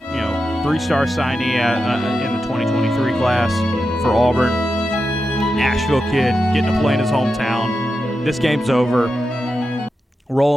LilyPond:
<<
  \new Staff \with { instrumentName = "Violin" } { \time 4/4 \key e \major \tempo 4 = 97 e''8 fis''8 gis''4 gis''8. fis''16 e''4 | dis''4 cis''4 b'4 e''4 | gis''8. b''16 a''8. gis''16 fis''8. e''16 dis''8. cis''16 | cis''4 b'4~ b'16 dis''16 cis''16 dis''16 e''16 fis''16 gis''16 fis''16 | }
  \new Staff \with { instrumentName = "Violin" } { \time 4/4 \key e \major e'4 dis'4 e'4 fis'8 e'8~ | e'2 e'8 fis'8 e'4 | e'2 fis'2 | e'4 e'4 dis'4. r8 | }
  \new Staff \with { instrumentName = "Viola" } { \time 4/4 \key e \major cis'4 b4 b2 | cis'4 b8 a8 gis4 gis4 | gis2 a2 | gis4 gis8 a8 b4 b8. a16 | }
  \new Staff \with { instrumentName = "Cello" } { \clef bass \time 4/4 \key e \major e,4 fis,4 gis,2 | a,4 fis,4 e,2 | cis,4 e,4 fis,4 a,4 | b,2 b,4. r8 | }
>>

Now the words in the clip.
you know, three star signee uh, uh, in the 2023 class for Auburn. Nashville kid, getting to play in his hometown. This game's over. Roll